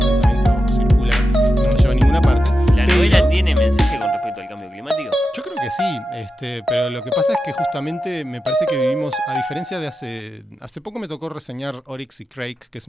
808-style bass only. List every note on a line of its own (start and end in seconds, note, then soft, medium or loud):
0.00 0.21 F#1 loud
0.23 0.45 F#1 loud
0.46 0.69 F#1 loud
0.68 0.89 F1 loud
0.90 1.75 F#1 loud
1.79 2.00 F#1 loud
2.01 2.23 C#2 loud
2.23 2.66 C#2 loud
2.68 3.11 C#2 loud
3.12 3.76 C#2 loud